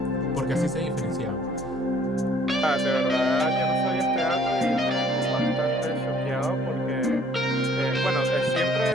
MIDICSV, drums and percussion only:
0, 0, Header, 1, 2, 480
1, 0, Start_track
1, 0, Tempo, 606061
1, 55, Time_signature, 4, 2, 24, 8
1, 7068, End_track
2, 0, Start_track
2, 0, Title_t, "Drums"
2, 292, Note_on_c, 9, 69, 46
2, 371, Note_off_c, 9, 69, 0
2, 772, Note_on_c, 9, 69, 44
2, 851, Note_off_c, 9, 69, 0
2, 1251, Note_on_c, 9, 69, 43
2, 1330, Note_off_c, 9, 69, 0
2, 1729, Note_on_c, 9, 69, 45
2, 1808, Note_off_c, 9, 69, 0
2, 2210, Note_on_c, 9, 69, 46
2, 2289, Note_off_c, 9, 69, 0
2, 2693, Note_on_c, 9, 69, 43
2, 2772, Note_off_c, 9, 69, 0
2, 3172, Note_on_c, 9, 69, 42
2, 3251, Note_off_c, 9, 69, 0
2, 3655, Note_on_c, 9, 69, 44
2, 3735, Note_off_c, 9, 69, 0
2, 4134, Note_on_c, 9, 69, 45
2, 4214, Note_off_c, 9, 69, 0
2, 4614, Note_on_c, 9, 69, 42
2, 4693, Note_off_c, 9, 69, 0
2, 5092, Note_on_c, 9, 69, 44
2, 5171, Note_off_c, 9, 69, 0
2, 5572, Note_on_c, 9, 69, 43
2, 5651, Note_off_c, 9, 69, 0
2, 6053, Note_on_c, 9, 69, 47
2, 6132, Note_off_c, 9, 69, 0
2, 6533, Note_on_c, 9, 69, 46
2, 6612, Note_off_c, 9, 69, 0
2, 7015, Note_on_c, 9, 69, 45
2, 7068, Note_off_c, 9, 69, 0
2, 7068, End_track
0, 0, End_of_file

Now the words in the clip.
porque así se diferenciaban. Ah, de verdad, yo no sabía este dato y me dejó bastante choqueado porque, eh, bueno, es siempre